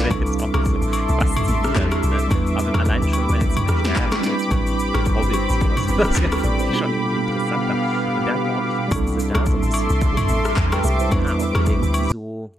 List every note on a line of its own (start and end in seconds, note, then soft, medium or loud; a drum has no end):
0.00 0.10 D4 medium
0.00 0.13 F4 medium
0.00 0.12 A4 medium
0.00 0.26 B4 medium
0.00 0.13 D5 medium
0.00 0.13 F5 medium
0.00 8.87 D6 medium
0.08 0.50 C2 loud
0.08 1.71 G3 medium
0.08 1.72 C4 medium
0.08 1.73 D4 medium
0.08 2.29 A4 medium
0.08 4.19 E5 medium
0.08 2.29 C6 medium
0.08 kick loud
0.08 high agogo medium
0.08 shaker medium
0.13 1.74 E4 medium
0.13 1.75 A4 medium
0.26 shaker soft
0.39 shaker medium
0.54 0.79 C2 medium
0.54 cross-stick medium
0.54 high agogo medium
0.65 kick loud
0.65 shaker medium
0.82 1.06 A1 medium
0.82 shaker medium
0.93 high agogo medium
0.93 shaker medium
1.09 1.44 C2 medium
1.09 shaker soft
1.21 kick loud
1.21 shaker medium
1.36 mid tom medium
1.36 high agogo medium
1.36 shaker medium
1.48 1.73 A1 medium
1.48 shaker medium
1.64 cross-stick medium
1.64 shaker medium
1.74 2.01 E2 loud
1.74 2.26 G3 medium
1.74 2.31 C4 medium
1.74 2.30 D4 medium
1.74 2.32 E4 medium
1.74 2.32 G4 medium
1.74 kick medium
1.74 clap medium
1.74 shaker medium
1.91 cross-stick medium
1.91 high agogo medium
1.91 shaker medium
2.03 2.28 C2 loud
2.03 shaker medium
2.19 shaker medium
2.28 2.70 E2 loud
2.28 4.18 G3 medium
2.28 4.19 B3 medium
2.28 4.20 D4 medium
2.28 8.87 G4 medium
2.28 8.87 B5 medium
2.28 kick loud
2.28 high agogo medium
2.28 shaker medium
2.33 4.21 E4 medium
2.33 4.22 B4 medium
2.46 shaker soft
2.59 shaker medium
2.74 2.99 E2 loud
2.74 cross-stick medium
2.74 high agogo medium
2.85 kick loud
2.85 shaker medium
3.02 3.27 D2 medium
3.02 shaker soft
3.13 high agogo medium
3.13 shaker medium
3.29 3.65 D2 medium
3.29 shaker medium
3.41 kick loud
3.41 shaker medium
3.57 mid tom medium
3.57 high agogo medium
3.57 shaker medium
3.68 3.93 E2 medium
3.68 cross-stick medium
3.68 shaker medium
3.84 snare medium
3.84 shaker medium
3.96 kick medium
3.96 clap medium
3.96 shaker medium
4.11 cross-stick medium
4.11 snare medium
4.11 high agogo medium
4.11 shaker medium
4.20 5.84 G3 medium
4.20 5.85 C4 medium
4.20 6.69 C4 medium
4.20 5.86 D4 medium
4.20 snare medium
4.20 shaker medium
4.26 5.87 E4 medium
4.26 5.88 B4 medium
4.39 shaker medium
4.51 4.91 A1 loud
4.51 kick loud
4.51 high agogo medium
4.51 shaker medium
4.67 shaker soft
4.79 shaker medium
4.94 5.19 A1 medium
4.94 cross-stick medium
4.94 high agogo medium
5.06 kick loud
5.06 shaker medium
5.22 5.47 G1 medium
5.22 shaker medium
5.34 high agogo medium
5.34 shaker medium
5.49 5.85 A1 medium
5.49 shaker medium
5.61 kick loud
5.61 shaker medium
5.77 mid tom medium
5.77 high agogo medium
5.77 shaker medium
5.87 6.14 G1 medium
5.87 6.68 G3 medium
5.87 5.96 B3 soft
5.87 6.16 D4 medium
5.87 6.17 E4 medium
5.87 6.17 B4 medium
5.87 shaker medium
5.95 6.19 C4 medium
6.05 cross-stick medium
6.05 shaker medium
6.16 6.41 D2 medium
6.16 kick medium
6.16 clap medium
6.16 shaker medium
6.32 6.44 C4 medium
6.32 6.43 A4 medium
6.32 cross-stick medium
6.32 high agogo medium
6.32 shaker medium
6.44 6.69 A1 medium
6.44 6.59 D5 medium
6.44 shaker medium
6.59 6.86 E4 medium
6.59 6.86 C5 medium
6.59 shaker medium
6.68 8.86 B2 medium
6.68 8.87 G3 medium
6.68 8.87 B3 medium
6.68 8.89 B3 medium
6.68 8.89 F5 medium
6.72 8.88 D4 medium
6.72 8.89 F4 medium
6.72 6.81 G#4 medium
6.82 8.93 A4 medium
8.88 9.31 C2 loud
8.88 10.52 G3 medium
8.88 10.52 C4 medium
8.88 10.53 D4 medium
8.88 11.09 A4 medium
8.88 12.12 E5 medium
8.88 11.09 C6 medium
8.88 12.12 D6 loud
8.88 kick loud
8.88 high agogo medium
8.88 shaker medium
8.94 10.27 E4 medium
8.94 10.28 A4 medium
9.07 shaker medium
9.20 shaker medium
9.35 9.60 C2 medium
9.35 cross-stick medium
9.35 high agogo medium
9.46 kick loud
9.46 shaker medium
9.63 9.87 A1 medium
9.63 shaker medium
9.74 high agogo medium
9.74 shaker medium
9.89 10.25 C2 medium
9.89 shaker medium
10.01 kick loud
10.01 shaker medium
10.17 mid tom medium
10.17 high agogo medium
10.17 shaker medium
10.29 10.54 A1 medium
10.29 shaker loud
10.45 cross-stick medium
10.45 shaker medium
10.57 10.81 E2 loud
10.57 kick loud
10.57 clap medium
10.57 shaker medium
10.72 10.84 B4 medium
10.72 10.84 G5 medium
10.72 cross-stick medium
10.72 high agogo medium
10.72 shaker medium
10.84 11.09 C2 medium
10.84 11.00 G4 medium
10.84 11.00 E5 medium
10.84 shaker medium
11.00 11.13 E4 medium
11.00 11.27 C5 medium
11.00 shaker medium
11.08 11.51 E2 loud
11.08 12.12 G3 medium
11.08 12.12 B3 medium
11.08 12.12 D4 medium
11.08 12.12 G4 medium
11.08 12.12 B5 medium
11.08 kick loud
11.08 high agogo medium
11.08 shaker medium
11.14 12.12 E4 medium
11.14 12.12 B4 medium
11.27 shaker medium
11.40 shaker medium
11.55 11.80 E2 loud
11.55 cross-stick medium
11.55 high agogo medium
11.66 kick loud
11.66 shaker medium
11.83 12.07 D2 medium
11.83 shaker medium
11.94 high agogo medium
11.94 shaker medium